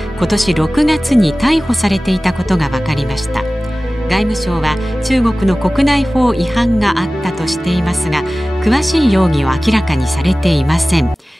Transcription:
Already playing: E1 G3 B3 E4 A4
0.25 A4
0.53 B4
0.80 B4
1.08 D5
2.45 A1 A3 C4 A4
2.73 C5
3.00 A4
3.28 C5
3.83 B4
4.65 A4
4.93 C5
5.21 A4
5.48 D5
6.03 C5
6.86 D2 D3 D4 E4 F#4 A4
7.13 G4
7.41 E4
7.68 A4
7.96 F#4
8.51 F#4
9.06 E4
10.44 D5
10.71 E5
10.99 F#5

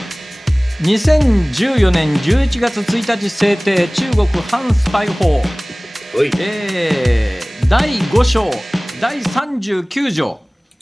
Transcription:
0.11 ride, shaker
0.31 shaker
0.47 kick, ride, shaker
0.70 shaker
0.84 ride, shaker
1.04 kick, shaker
1.21 kick, ride, shaker
1.57 ride, shaker
1.77 kick, shaker
1.94 snare, ride, shaker
2.14 snare, shaker
2.30 kick, ride, shaker
2.50 shaker
2.67 ride, shaker
2.88 snare
3.02 ride, shaker
3.23 shaker
3.39 snare, ride, shaker
3.59 ride, shaker
3.76 snare, ride, shaker
3.97 snare, shaker
4.13 kick, ride, shaker
4.34 snare
4.49 ride, shaker
4.69 kick, shaker
4.86 snare, ride, shaker
5.06 snare, shaker
5.22 kick, ride, shaker
5.43 snare, shaker
5.59 ride, shaker
5.95 ride, shaker
6.17 shaker
6.32 snare, ride, shaker
6.52 shaker
6.68 ride, shaker
6.89 snare, shaker
7.05 kick, ride, shaker
7.41 ride, shaker
7.62 kick, shaker
7.79 snare, ride, shaker
7.99 snare, shaker
8.15 kick, ride, shaker
8.36 shaker
8.52 ride, shaker
8.74 snare
8.88 ride, shaker
9.09 shaker
9.24 snare, ride, shaker

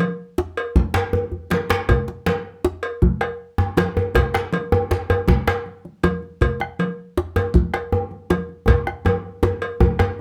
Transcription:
0.00 cowbell, high conga
0.38 djembe slap, djembe tone
0.57 cowbell
0.75 bombo low, djembe slap, high conga, djembe bass, low conga
0.94 cowbell, djembe slap
1.13 bombo rim, djembe tone, high conga
1.32 high conga, djembe bass
1.50 bombo rim, cowbell, djembe slap, high conga
1.70 djembe slap
1.89 bombo low, cowbell, djembe tone, high conga, djembe bass, low conga
2.08 djembe slap, high conga
2.26 cowbell, djembe slap, high conga
2.65 bombo rim, djembe slap, djembe tone
2.83 cowbell
3.02 bombo low, high conga, low conga, djembe bass
3.21 bombo rim, cowbell, djembe slap
3.58 djembe slap, djembe tone, high conga
3.77 cowbell, djembe slap, high conga, djembe tone
3.96 high conga, djembe tone
4.14 bombo low, cowbell, djembe slap, high conga, low conga, djembe bass
4.34 bombo rim, djembe slap, high conga
4.53 cowbell, djembe slap, high conga
4.72 djembe tone
4.91 bombo rim, djembe slap, djembe tone
5.10 cowbell, djembe tone
5.28 bombo low, djembe slap, high conga, low conga, djembe bass
5.48 bombo rim, cowbell, djembe slap
5.66 high conga
5.85 djembe slap, high conga
6.03 cowbell, djembe slap, high conga, djembe tone
6.22 high conga
6.41 bombo low, cowbell, high conga, low conga, djembe bass
6.60 bombo rim, djembe slap, high conga
6.79 cowbell, djembe slap, high conga
7.17 bombo rim, djembe slap, djembe tone
7.36 cowbell, djembe tone
7.54 bombo low, high conga, low conga, djembe bass
7.74 bombo rim, cowbell, djembe slap
7.92 high conga, djembe tone
8.11 djembe slap, high conga
8.30 cowbell, djembe slap, high conga, djembe tone
8.49 high conga
8.68 bombo low, cowbell, djembe slap, djembe tone, high conga, low conga, djembe bass
8.87 bombo rim, djembe slap
9.05 bombo rim, cowbell, high conga, djembe tone
9.43 bombo rim, djembe slap, high conga, djembe tone
9.62 cowbell, high conga
9.80 bombo rim, bombo low, high conga, djembe tone, low conga, djembe bass
9.99 bombo rim, cowbell, djembe slap, djembe tone

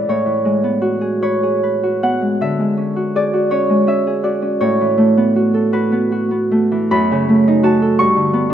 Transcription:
Already playing: E3 G#3 C#4 E4 G#4 D5 E5
0.09 A2 C#5
0.26 E3
0.45 G#3
0.64 B3
0.82 F#4
1.01 G#4
1.22 B4 C#5
1.43 G#4
1.63 B4
1.83 F#4
2.03 B3 F#5
2.21 G#3
2.41 D3 E5
2.59 G#3
2.77 C#4
2.96 F#4
3.15 G#4 D5
3.34 F#4
3.51 C#4 C#5
3.69 G#3
3.87 C#4 E5
4.07 G#4
4.23 F#4 D5
4.42 C#4
4.61 A2 C#5
4.81 E3
4.97 A3
5.17 B3
5.36 F#4
5.54 A4
5.73 F#4 B4
5.92 B3
6.12 F#4
6.31 B3
6.51 A3
6.72 E3
6.91 F#2 B5
7.11 C#3
7.29 A3
7.48 D#4
7.63 F#4 A5
7.82 A4
7.99 G2 C#6
8.16 D3
8.33 B3
8.50 D4

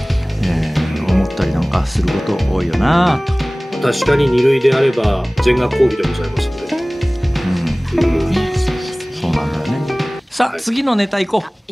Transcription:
Already playing: E5
0.00 G#4
0.10 G#1, kick, closed hi-hat
0.30 closed hi-hat
0.43 closed hi-hat
0.63 closed hi-hat
0.75 D#2, snare, closed hi-hat
0.96 closed hi-hat
1.07 F3 A#3 D#4 G#4 C#5, kick, closed hi-hat
1.30 closed hi-hat
1.41 C#2, closed hi-hat
1.62 closed hi-hat
1.73 kick, closed hi-hat
1.95 D#2, kick, closed hi-hat
2.06 F3 A#3 D#4 G#4, snare, closed hi-hat
2.10 B4
2.17 C#5
2.29 closed hi-hat
2.39 C#2, kick, closed hi-hat
2.60 closed hi-hat
2.73 D#2 D3 G3 C4 F4 A#4, kick, closed hi-hat
2.93 closed hi-hat
3.07 G4, closed hi-hat
3.27 kick, closed hi-hat
3.39 snare, closed hi-hat
3.60 closed hi-hat
3.71 D3 G3 C4 F4 A#4, closed hi-hat
3.94 closed hi-hat
4.02 A#1 C5
4.06 A#4, closed hi-hat
4.27 closed hi-hat
4.38 closed hi-hat
4.61 closed hi-hat
4.72 snare, closed hi-hat
4.93 closed hi-hat
5.04 A#1, kick, closed hi-hat
5.24 closed hi-hat
5.36 C#2 F3 B3 C#4 D#4 B4, kick, closed hi-hat
5.40 G#4
5.57 closed hi-hat
5.71 A4, closed hi-hat
5.91 closed hi-hat
6.03 G#1, snare, closed hi-hat
6.24 closed hi-hat
6.35 F3 B3 C#4 D#4 G#4, kick, closed hi-hat
6.58 closed hi-hat
6.69 F4, closed hi-hat
6.90 closed hi-hat
7.01 kick, closed hi-hat
7.23 F#1, kick, closed hi-hat
7.35 snare, closed hi-hat
7.56 closed hi-hat
7.67 F1, closed hi-hat
7.88 closed hi-hat
7.98 F#1 C#3 F#3 B3 D#4, kick, closed hi-hat
8.02 E4 G#4
8.20 closed hi-hat
8.34 F#4, closed hi-hat
8.54 kick, closed hi-hat
8.67 snare, closed hi-hat
8.88 closed hi-hat
9.00 closed hi-hat
9.22 closed hi-hat
9.33 D#2 A#4, closed hi-hat
9.54 closed hi-hat
9.64 C3 F3 A#3 D#4 G4, closed hi-hat
9.88 G4, closed hi-hat
9.99 snare, closed hi-hat

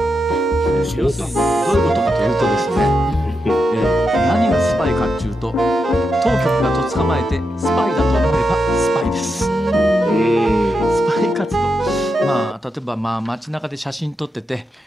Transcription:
Already playing: D#2 A#4
0.30 C#4 D#4 F#4 A#4
0.51 D#2
0.64 C#2 C#4 D#4 F#4 A#4
0.88 A#1
1.03 A#1
1.35 A#3 C#4 F4 G#4
1.62 G#4 C5
1.71 F2 A#3 C#4 F4 G#4 C#5
1.76 A#4
1.90 F5
1.95 C#5
2.06 A#1 D#5
2.11 A#4
2.23 C#5
2.28 A#4
2.39 A#3 C#4 F#4 G#4 C5
2.67 F#4 A#4
2.76 C#2 A#3 C#4 F#4 G#4
3.12 D#2
3.46 A#3 D#4 F#4 A#4
3.75 A#4 C#5
3.80 A#1 A#3 D#4 F#4 A#4 D#5
4.07 D#5 F#5
4.13 F2 A#3 C4 F4 A#4 C5 F5
4.34 C#5 F5
4.47 F2 A3 C4 F4 A4 D#5
4.52 C5
4.69 D#1
4.78 A#4 C#5
4.83 F1 A3 C4 F4 A4 C5
5.04 A1
5.20 A#1
5.54 C4 C#4 F4 A#4
5.58 A#4
5.83 G#4 C5
5.88 C4 C#4 F4 A#4 C#5
5.93 F2
6.12 C#5 F5
6.26 C2 C5 E5
6.45 A#4 D5
6.59 A#3 C4 E4 G4 C5
6.91 G4 A#4
6.95 E2 A#3 C4 E4 G4 A4
7.31 F2
7.62 A3 C4 D#4 F4 A4
7.88 A4 C5
7.96 C2 A3 C4 D#4 F4 A4 C#5
8.14 C5 D#5
8.23 A#4 C#5
8.32 A#1 A#4 C#5
8.67 F3 A#3 C#4 F4
9.02 F2 F3 A#3 C#4 F4
9.41 D#2 A#4
9.67 C#5
9.72 F#3 A#3 D#4 F4 D#5
10.01 B4
10.07 F#3 A#3 D#4 F4 A#4
10.36 G#4
10.44 A#1 A#4
10.73 G#4
10.80 F3 A#3 D#4 F4 A#4
11.16 F3 A#3 D#4 F4
11.51 F#1 G#4
11.79 B4
11.86 F#3 G#3 C#4 F#4 C#5
12.14 D#5
12.19 F#3 G#3 C#4 F#4 C#5

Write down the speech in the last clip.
えー、要するにどういうことかというとですね、うん、えー、何がスパイかっていうと当局がと捕まえてスパイだと思えばスパイです。スパイ活動、まあ、例えばまあ街中で写真撮ってて、